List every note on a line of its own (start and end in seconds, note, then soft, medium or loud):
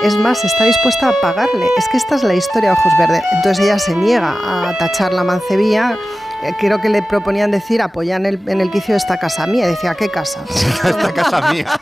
0.00 0.35 G#4 medium
0.35 1.05 E5 loud
1.05 1.40 C#5 medium
1.40 1.57 B4 medium
1.58 1.76 B4 medium
1.76 2.13 A4 medium
2.12 2.50 C#5 medium
2.49 3.23 A5 loud
3.23 3.58 F#5 medium
3.57 3.76 D5 medium
3.78 3.95 D5 medium
3.93 4.29 E4 medium
4.29 4.66 G#4 medium
4.64 5.02 E5 medium
5.02 5.40 C#5 medium
5.40 5.91 B4 medium
5.91 6.18 G#4 medium
6.18 7.71 A4 medium
8.52 8.71 E4 medium
8.72 8.91 E5 medium
8.88 9.25 F#5 medium
9.26 9.62 E5 medium
9.62 9.98 D#5 medium
9.98 10.45 C#5 medium
10.47 10.70 B4 medium
10.69 11.03 E4 soft
10.69 11.05 D#5 medium
11.06 11.24 C#5 medium